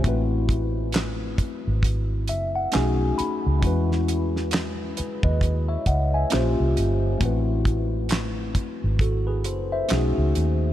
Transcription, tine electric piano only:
0.01 A3 C4 E4
0.07 F#4 B4
2.29 E5
2.55 F#5
2.72 A3 C#4 D#4 F#4 G#4 G#5
3.18 B5
3.59 G#3 C#4
3.63 E4 F#4 B4
4.98 G#4 B4
5.24 B4 D#5
5.68 C#5 E5
5.87 D#5 F#5
6.14 E5 G#5
6.30 A#3 C#4 F4 G4 C5
7.18 A3 C4 E4
7.24 F#4 B4
9.01 F#4 A4
9.27 G#4 B4
9.46 A4 C5
9.72 C5 E5
9.88 A3 C#4 D#4 F#4 G#4

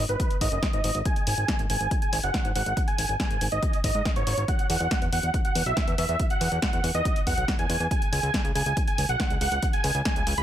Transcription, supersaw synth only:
0.09 B4
0.41 D#5
0.73 D#5
1.06 G#5
1.27 G#5
1.70 G#5
2.02 G#5
2.23 F#5
2.56 F#5
2.88 G#5
3.20 G#5
3.52 D#5
3.84 D#5
4.16 C#5
4.48 F#5
4.70 F#5
5.13 F#5
5.45 F#5
5.66 E5
5.98 E5
6.31 F#5
6.62 F#5
6.95 D#5
7.27 F#5
7.59 G#5
7.91 G#5
8.12 G#5
8.55 G#5
8.88 G#5
9.09 F#5
9.41 F#5
9.73 G#5
10.05 G#5
10.38 B5

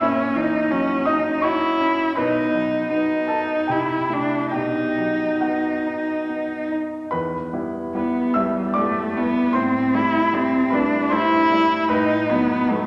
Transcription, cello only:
0.01 C#4
0.37 D#4
0.71 C#4
1.06 D#4
1.43 E4
2.19 D#4
2.93 D#4
3.71 E4
4.13 D4
4.55 D#4
7.95 B3
8.37 G3
8.76 A3
9.17 B3
9.55 C4
9.94 E4
10.34 C4
10.73 D4
11.12 E4
11.92 D#4
12.30 B3
12.69 A3

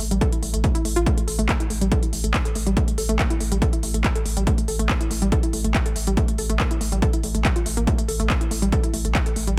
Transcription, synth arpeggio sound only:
0.00 A3
0.11 G3
0.21 A4
0.32 E4
0.43 A3
0.54 A3
0.64 A3
0.75 E4
0.85 A3
0.96 F4
1.06 A3
1.17 A3
1.28 A4
1.39 A3
1.49 A#3
1.60 E4
1.70 A3
1.81 G3
1.91 A4
2.03 E4
2.13 A3
2.24 A3
2.34 A3
2.45 A4
2.55 A3
2.66 G3
2.77 A3
2.88 A3
2.98 A4
3.09 A3
3.19 A#3
3.30 E4
3.40 A3
3.52 G3
3.62 A4
3.73 E4
3.83 A3
3.94 A3
4.04 A3
4.15 A4
4.26 A3
4.37 G3
4.47 A3
4.58 A3
4.68 A4
4.79 A3
4.89 A#3
5.00 E4
5.11 A3
5.22 G3
5.32 A4
5.43 E4
5.53 A3
5.64 A3
5.74 A3
5.86 A4
5.96 A3
6.07 G3
6.17 A3
6.28 A3
6.39 A4
6.50 A3
6.60 A#3
6.71 E4
6.81 A3
6.92 G3
7.02 A4
7.13 E4
7.24 A3
7.35 A3
7.45 G3
7.56 F4
7.66 A3
7.77 A#3
7.87 A3
7.98 A3
8.08 A4
8.20 A3
8.30 A#3
8.41 E4
8.51 A3
8.62 G3
8.72 A4
8.83 E4
8.94 A3
9.05 A3
9.15 A3
9.26 A4
9.36 A3
9.47 G3

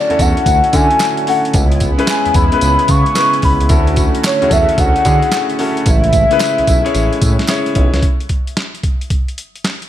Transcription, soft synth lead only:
Already playing: D5
0.21 F#5
0.75 G#5
1.29 F#5
2.09 G#5
2.36 B5
2.90 C#6
3.45 B5
4.26 C#5
4.52 E5
4.79 F#5
5.88 E5

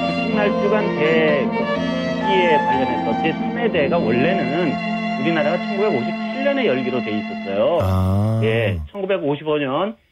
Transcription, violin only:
Already playing: F5
0.33 C5
0.80 A#4
1.04 D5
1.28 C5
1.52 A#4
1.64 D5
1.75 E5
2.23 A5
2.72 G5
3.73 F5

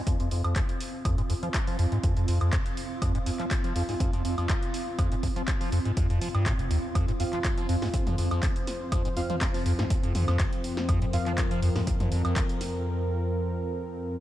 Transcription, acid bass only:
0.07 F2
0.20 F2
0.31 F2
0.44 F2
0.56 F2
1.05 F2
1.18 G#2
1.30 F2
1.43 F3
1.67 F3
1.79 F2
1.92 G#2
2.03 F2
2.17 F2
2.28 F2
2.41 F2
2.53 F2
3.02 F2
3.15 G#2
3.26 F2
3.40 F3
3.64 F3
3.76 F2
3.89 G#2
4.00 F2
4.13 F2
4.25 F2
4.38 F2
4.49 F2
4.99 F2
5.12 G#2
5.23 F2
5.36 F3
5.61 F3
5.72 F2
5.85 G#2
5.97 F2
6.10 F2
6.21 F3
6.35 G2
6.46 A#2
6.59 F1
6.71 D#2
6.95 F2
7.08 G#2
7.20 F2
7.33 F3
7.57 F3
7.69 F2
7.82 G#2
7.94 F2
8.07 F2
8.18 F2
8.31 F2
8.43 F2
8.92 F2
9.05 G#2
9.17 F2
9.30 F3
9.54 F3
9.66 F2
9.79 G#2
9.90 F2
10.03 F2
10.15 F2
10.28 F2
10.39 F2
10.89 F2
11.02 G#2
11.13 F2
11.26 F3
11.51 F3
11.62 F2
11.76 G#2
11.87 F2
12.00 F2
12.12 F2
12.25 F2
12.36 F2

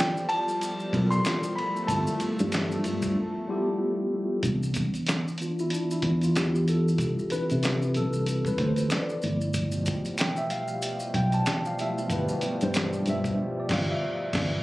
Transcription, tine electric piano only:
Already playing: G3 B3 E4 F4 A4
0.93 G3 B3 E4 F4 A#4
1.02 A4
1.88 G3 B3 E4 F4 A4
3.48 G3 B3 E4 F4 G4
4.44 E3 B3 D4
5.40 E3 B3 D4 F4
5.61 E4
5.73 D4
5.92 E4
6.24 F4
6.37 G4
6.69 A4
7.31 E3 C4 D4 B4
7.97 A4
8.48 B4
8.60 C5
8.93 D5
9.23 F3 A3 B3 E4
10.19 G5
10.38 E5
10.51 F5
11.16 G5
11.34 A5
11.67 F5
11.80 F3 A3 B3 E4 E5
12.12 B4
12.63 C5
13.09 E5
13.60 D5
13.73 F5
13.92 E5

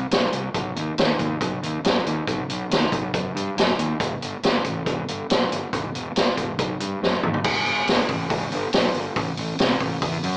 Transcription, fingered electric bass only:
0.11 B1
0.33 C2
0.54 B1
0.76 D#2
0.98 D#2
1.19 D#2
1.41 B1
1.63 D#2
1.84 F#2
2.06 D#2
2.27 B1
2.49 B1
2.70 D#2
2.92 B1
3.14 F#2
3.35 G2
3.57 F#2
3.79 D#2
4.00 E1
4.21 G1
4.43 G1
4.65 A1
4.86 E1
5.08 G1
5.30 B1
5.51 G1
5.73 E1
5.94 E1
6.15 G1
6.37 E1
6.59 B1
6.81 G2
7.02 F#2
7.23 D#2
7.44 E1
7.66 G1
7.87 G1
8.09 A1
8.30 E1
8.52 G1
8.73 B1
8.95 G1
9.16 A1
9.38 A1
9.59 C2
9.80 A1
10.02 E2
10.23 F#2

